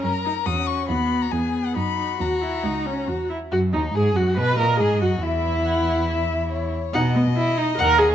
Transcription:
0.03 cello F#2, viola C#4, violin A#4 A#5
0.25 viola D#4
0.46 cello E2, viola C#4, violin F#4 D#6
0.67 violin C#6
0.89 cello D#2, viola B3, violin F#4 B5
1.22 violin A#5
1.31 cello E2, viola B3, violin G#4 G#5
1.65 violin F#5
1.75 cello F#2, viola D#4, violin F#4 B5
2.20 cello D#2, viola F#4, violin A#5
2.42 viola E4
2.64 cello C#2, viola D#4
2.86 viola C#4
3.08 cello E2, viola F#4
3.30 viola E4
3.52 cello F#2, viola F#4, violin F#4
3.73 cello D#2, violin D#4, viola D#4
3.94 cello G#2, viola G#4, violin G#4
4.16 cello F#2, viola F#4, violin F#4
4.37 cello B2, viola B4, violin B4 D#5
4.59 cello A#2, viola A#4, violin A#4
4.80 cello G#2, viola G#4, violin G#4
5.02 cello F#2, viola F#4, violin F#4
5.22 cello E2, viola E4, violin E4 E5
5.66 violin F#5
6.08 violin E5
6.51 violin C#5
6.93 cello B2, viola D#4, violin D#5 F#5
7.15 viola B3
7.36 viola E4
7.58 viola D#4
7.78 cello D#2, viola A#4, violin F#5
7.99 viola G#4

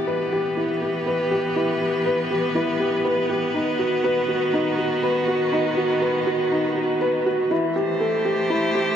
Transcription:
Already playing: string quartet E3 B3 D5, felt piano E4 G4
0.06 string quartet G4 B4, felt piano B4
0.32 felt piano G4
0.57 felt piano E4
0.82 felt piano G4
1.06 felt piano B4
1.31 felt piano G4
1.56 felt piano E4
1.81 felt piano G4
2.06 felt piano B4
2.30 felt piano G4
2.55 felt piano E4
2.80 felt piano G4
3.05 felt piano B4
3.29 felt piano G4
3.54 string quartet D#3, felt piano D#4
3.71 string quartet F#4
3.79 felt piano F#4
4.04 felt piano B4
4.28 felt piano F#4
4.53 felt piano D#4
4.78 felt piano F#4
5.03 felt piano B4
5.28 felt piano F#4
5.52 felt piano D#4
5.77 felt piano F#4
6.02 felt piano B4
6.27 felt piano F#4
6.52 felt piano D#4
6.77 felt piano F#4
7.01 felt piano B4
7.26 felt piano F#4
7.51 string quartet E3, felt piano E4
7.72 string quartet A3, felt piano G4
7.79 string quartet C5
7.99 string quartet G4, felt piano A4
8.25 felt piano G4
8.50 felt piano E4
8.75 felt piano G4

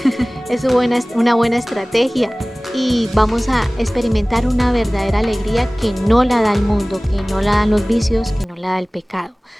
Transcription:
Already playing: string section C#3 F#3 A3 F#4
0.11 marimba A4, flute C#5, cabasa
0.21 marimba C#5, low conga, cabasa
0.35 marimba F#5, high conga
0.46 marimba A4, cabasa
0.59 high conga, cabasa
0.70 marimba F#4, clap, low conga, cabasa
0.84 marimba C#4, high conga
0.94 marimba E4, cabasa
1.09 flute E5, cabasa
1.19 marimba F#4, flute F#5, cabasa
1.43 marimba A4, flute F#5, high conga, low conga, cabasa
1.58 high conga, cabasa
1.67 marimba F#4, clap, cabasa
1.92 marimba E4, high conga, cabasa
2.06 marimba A4, cabasa
2.16 marimba C#5, flute E5, reverse cymbal, high conga, cabasa
2.31 marimba F#5
2.40 marimba A4, flute C#5, low conga, cabasa
2.55 high conga, cabasa
2.65 marimba F#4, clap, cabasa
2.80 marimba C#4
2.90 marimba E4, low conga, cabasa
3.04 high conga, cabasa
3.14 fm bass F#1, string section C#3 F#3 A3 E4, marimba F#4, kick, closed hi-hat, crash, cabasa
3.29 djembe slap
3.38 marimba A4, open hi-hat, cabasa
3.52 closed hi-hat, mid tom, djembe tone, cabasa
3.63 marimba F#4, kick, cross-stick, clap, closed hi-hat, cabasa
3.87 marimba E4, flute C#5, open hi-hat, djembe slap, djembe tone, djembe bass, cabasa
4.01 marimba A4, flute C#5, closed hi-hat, cabasa
4.12 fm bass E1, marimba C#5, kick, closed hi-hat, cabasa
4.26 marimba F#5
4.36 fm bass F#1, marimba A4, open hi-hat, mid tom, djembe tone, cabasa
4.50 closed hi-hat, cabasa
4.60 marimba F#4, kick, cross-stick, clap, closed hi-hat, cabasa
4.74 marimba C#4, djembe slap
4.84 fm bass A1, marimba E4, open hi-hat, cabasa
4.99 flute E5, closed hi-hat, cabasa
5.09 fm bass F#1, marimba F#4, flute F#5, kick, closed hi-hat, cabasa
5.24 djembe slap
5.33 marimba A4, open hi-hat, cabasa
5.47 flute E5, closed hi-hat, mid tom, djembe tone, cabasa
5.58 marimba F#4, kick, cross-stick, clap, closed hi-hat, cabasa
5.72 djembe tone
5.81 marimba E4, flute C#5, open hi-hat, djembe slap, djembe tone, djembe bass, cabasa
5.96 marimba A4, flute C#5, closed hi-hat, cabasa
6.06 marimba C#5, kick, closed hi-hat, cabasa
6.21 marimba F#5
6.31 marimba A4, flute A4, open hi-hat, cabasa
6.44 closed hi-hat, djembe slap, djembe tone, cabasa
6.55 marimba F#4, kick, cross-stick, clap, closed hi-hat, cabasa
6.70 marimba C#4, kick
6.80 marimba E4, open hi-hat, cabasa
6.94 closed hi-hat, cabasa
7.04 fm bass F#1, marimba F#4, kick, closed hi-hat, cabasa
7.18 djembe slap
7.29 marimba A4, open hi-hat, cabasa
7.42 closed hi-hat, mid tom, djembe tone, cabasa
7.53 marimba F#4, kick, cross-stick, clap, closed hi-hat, cabasa
7.77 marimba E4, flute C#5, open hi-hat, djembe slap, djembe tone, djembe bass, cabasa
7.92 marimba A4, flute C#5, closed hi-hat, cabasa
8.02 fm bass E1, marimba C#5, kick, closed hi-hat, cabasa
8.16 marimba F#5
8.26 fm bass F#1, marimba A4, open hi-hat, mid tom, djembe tone, cabasa
8.40 closed hi-hat, cabasa

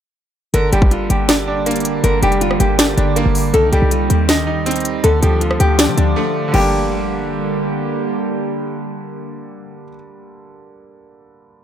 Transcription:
0.54 808-style bass G1, ambient pad D3 G3 A#3 G4, grand piano D3, nylon-string guitar A#4, closed hi-hat
0.72 808-style bass G1, grand piano G3, nylon-string guitar G4, closed hi-hat
0.82 kick
0.91 nylon-string guitar F4, closed hi-hat
1.10 808-style bass G1, nylon-string guitar G4, closed hi-hat
1.29 grand piano D5, snare, closed hi-hat
1.48 grand piano D4
1.66 grand piano A#3, closed hi-hat
1.71 closed hi-hat
1.76 closed hi-hat
1.80 closed hi-hat
1.85 closed hi-hat
2.04 808-style bass G1, grand piano D3, nylon-string guitar A#4, closed hi-hat
2.23 808-style bass F1, grand piano G3, nylon-string guitar G4, closed hi-hat
2.32 closed hi-hat
2.41 nylon-string guitar F4, closed hi-hat
2.51 cross-stick
2.60 808-style bass G1, nylon-string guitar G4, closed hi-hat
2.79 grand piano D5, snare, closed hi-hat
2.98 808-style bass G1, grand piano D4, closed hi-hat
3.16 grand piano A#3, closed hi-hat
3.26 808-style bass G1
3.35 open hi-hat
3.54 808-style bass C2, grand piano D#3, ambient pad D#3 C4, nylon-string guitar A4, closed hi-hat
3.72 808-style bass C2, grand piano G3, nylon-string guitar G4, closed hi-hat
3.82 808-style bass C2
3.91 nylon-string guitar F4, closed hi-hat
4.10 808-style bass D#2, nylon-string guitar G4, closed hi-hat
4.29 grand piano D#5, snare, closed hi-hat
4.47 grand piano D#4
4.66 grand piano C4, closed hi-hat
4.71 closed hi-hat
4.76 closed hi-hat
4.80 closed hi-hat
4.85 closed hi-hat
5.04 808-style bass D2, grand piano D3, ambient pad D3 F3 A3 F4, nylon-string guitar A4, closed hi-hat
5.22 808-style bass D2, grand piano F3, nylon-string guitar G4, closed hi-hat
5.41 nylon-string guitar F4, closed hi-hat
5.51 cross-stick
5.60 808-style bass D2, nylon-string guitar G4, closed hi-hat
5.79 grand piano D5, snare, closed hi-hat
5.88 808-style bass D3
5.98 808-style bass D2, grand piano D4, closed hi-hat
6.16 grand piano A3
6.48 grand piano D3
6.52 808-style bass G1, ambient pad D3 G3 A#3 G4, grand piano G3, nylon-string guitar G4, crash
6.56 grand piano A#3
6.60 grand piano D4

